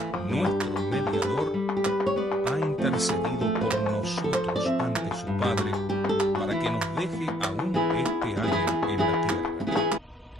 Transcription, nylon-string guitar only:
Already playing: E3 A3 F4 A4
0.14 F3
0.29 G2 G3 B3 D4
0.46 G4
0.62 F#4
0.77 G4
0.91 G3 G4
1.08 D4
1.13 A4
1.25 B4
1.40 A4
1.54 G3
1.77 G4
1.86 B4
2.06 C#5
2.16 B3 D5
2.32 G4
2.78 F3 A3 C4 F4
2.94 A4
3.10 G#4
3.26 A4
3.41 A3 A4
3.57 F4
3.61 B4
3.72 C5
3.89 B4
4.03 F3
4.24 A4
4.34 C5
4.56 D5
4.65 C4 E5
4.80 A4
4.95 E3
5.11 F3
5.27 G2
5.44 G4
5.59 F#4
5.74 G4
5.89 G3 G4
6.05 D4
6.09 A4
6.19 G4
6.35 F#4
6.51 E3 E4
7.13 B3
7.29 B3
7.74 E3 B3 E4 G#4
8.05 B3 E4 G#4
8.36 muted nylon-string guitar stroke
8.43 E3 B3 E4 G#4
8.47 E3 B3 E4 G#4
8.52 E3 B3 E4 G#4
8.66 E3 B3 E4 G#4
8.82 B3 E4 G#4
8.98 E3 B3 E4 G#4
9.29 B3 E4 G#4
9.60 muted nylon-string guitar stroke
9.67 E3 B3 E4 G#4
9.71 E3 B3 E4 G#4
9.76 E3 B3 E4 G#4
9.91 E3 B3 E4 G#4

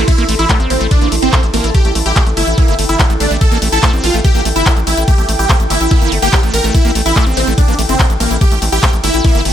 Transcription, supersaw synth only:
0.08 E4
0.39 E4
0.70 C4
0.91 D4
1.22 C4
1.54 A#3
1.75 G4
2.06 G4
2.37 E4
2.58 E4
2.89 E4
3.20 D4
3.41 A4
3.72 A4
4.04 F4
4.25 G4
4.56 E4
4.87 E4
5.08 G4
5.39 G4
5.70 E4
5.91 E4
6.22 G4
6.54 A#4
6.74 E4
7.06 E4
7.37 C4
7.58 D4
7.89 C4
8.20 A#3
8.41 G4
8.72 G4
9.04 E4
9.24 E4

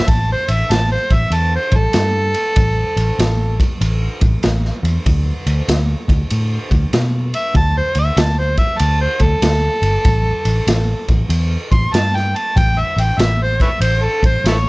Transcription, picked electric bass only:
0.08 A1
0.49 A1
0.70 A1
1.11 A1
1.30 E2
1.72 A1
1.94 G2
2.57 A1
2.96 A1
3.19 A1
3.81 A1
4.21 A1
4.45 A1
4.83 E2
5.06 D2
5.47 D2
5.68 D2
6.08 D2
6.31 A2
6.71 D2
6.93 B2
7.55 D2
7.96 D2
8.17 D2
8.80 D2
9.20 D2
9.42 D2
9.82 G1
10.05 A1
10.45 A1
10.67 A1
11.08 A1
11.29 E2
11.72 A1
11.94 G2
12.56 A1
12.97 A1
13.18 A1
13.80 A1
14.23 A1
14.44 A1

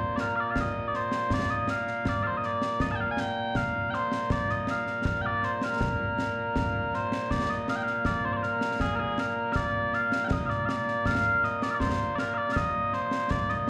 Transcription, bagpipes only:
Already playing: A#2 A#3 C5
0.16 A#4 D5
0.36 D5 F5
0.51 F5
0.60 D#5
0.88 D5
0.96 C5
1.34 D5
1.51 D#5
1.70 F5
2.09 D5
2.23 C5 F5
2.37 D#5
2.46 D5
2.82 D#5
2.91 A5
2.95 G5
3.01 F5
3.11 G#5
3.20 G5
3.56 F5
3.90 C5 G5
4.33 D5
4.51 D#5
4.70 F5
5.22 G5
5.26 D5
5.45 C5
5.55 C5
5.64 A#4
6.95 C5
7.31 D5
7.50 D#5
7.69 F5
7.76 G5
7.83 F5
8.06 D5
8.25 C5
8.33 C5 D5
8.43 A#4
8.80 G#4
8.95 G#4 A#4
9.19 A#4
9.52 D5 F5
9.94 F5
10.24 F5 G5
10.32 D#5
10.46 D5 F5
10.65 D5 F5
11.06 F5
11.44 D#5
11.63 D5
11.71 D5 F5
11.80 C5
12.16 A#4 D5
12.34 D5 F5
12.52 D#5 F5
12.94 C5
13.31 D5
13.50 D#5

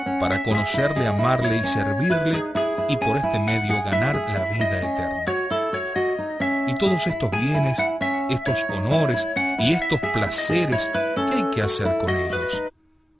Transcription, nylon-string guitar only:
0.06 C#4
0.51 G#4
0.74 E4
0.96 G#4
1.19 E4
1.41 E4
1.64 C#4
2.10 E4
2.32 D#4
2.55 E4
2.78 E4
3.01 C#4
3.23 E4
3.69 G#4
3.92 E4
4.14 G#4
4.37 E4
4.59 E4
4.82 C#4
5.27 F#4
5.51 E4
5.73 F#4
5.96 F#4
6.18 D#4
6.40 C#4
6.86 G#4
7.09 E4
7.32 G#4
7.54 E4
7.78 E4
8.01 C#4
8.47 E4
8.69 D#4
8.91 E4
9.14 E4
9.36 C#4
9.58 E4
10.03 G#4
10.26 E4
10.50 G#4
10.72 E4
10.94 E4
11.16 C#4
11.63 F#4
11.85 E4
12.07 F#4
12.30 F#4
12.53 D#4

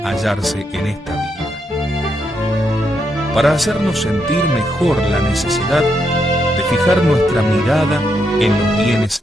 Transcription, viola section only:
0.10 G3 A4
0.42 F3 A4
0.74 F3 A4
1.07 F3 A4
1.39 F3 A4
1.70 A4
2.03 G4
2.21 E4
2.35 F4
2.51 D4
2.66 E4
2.83 C#4
2.98 D4
3.15 E4
3.29 F4
3.60 A4
4.21 D5
4.52 C5
4.83 A4
5.14 G4
5.31 E4
5.44 F4
5.60 G4
5.74 A4
6.05 C5
6.67 B4
6.97 A4
7.27 F#4
7.58 E4
7.75 C#4
7.89 D4
8.20 F#4
8.50 G#4
8.76 A4
8.85 G#4
8.94 F#4
9.03 G#4

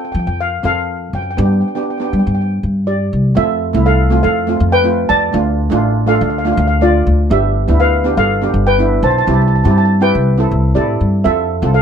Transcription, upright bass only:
0.15 F3
0.27 F2
0.64 F2
1.13 F#2
1.38 G2
2.13 G3
2.27 G2
2.63 G2
3.13 C2
3.37 F2
3.74 C2
4.24 F2
4.60 F2
5.10 F2
5.34 D2
5.72 A1
6.21 D2
6.57 D2
7.07 D2
7.31 G1
7.68 D2
8.17 G1
8.54 G1
9.03 B1
9.28 C2
9.65 G2
10.15 C2
10.51 C2
10.76 A2
11.01 G2
11.25 F2
11.62 C2

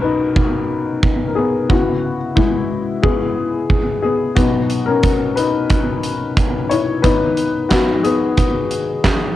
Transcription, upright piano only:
Already playing: B2 F#3 B3 C#4 D#4 F#4 A#4
0.01 D#4 B4
1.28 A#4
1.35 B3 G#4
1.69 C#3 B3 E4 F#4
2.35 G#3 E4
3.02 B3 G#4
4.03 B3 G#4
4.36 B2 F#3 B3 D#4 F#4
4.86 C#4 A#4
5.36 D#4 B4
6.69 E4 C#5
7.02 G#2 D#3 B3 D#4 B4
7.69 B3 F#4
8.03 B3 G#4

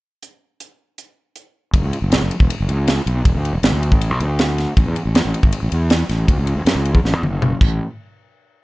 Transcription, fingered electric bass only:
1.74 F#1
1.83 C#2
2.02 F#1
2.12 C#2
2.22 F#1
2.40 E1
2.60 F#1
2.69 C#2
3.06 B1
3.25 E1
3.35 D2
3.53 E1
3.63 G#1
3.72 D2
3.92 A1
4.10 B1
4.20 D2
4.77 A1
4.86 E2
5.05 A1
5.15 E2
5.25 A1
5.43 G#1
5.63 A1
5.72 E2
6.09 A1
6.28 D2
6.38 C#2
6.56 D2
6.65 F#2
6.75 C#2
6.95 E2
7.04 A1
7.13 E2
7.23 F#1
7.61 A1

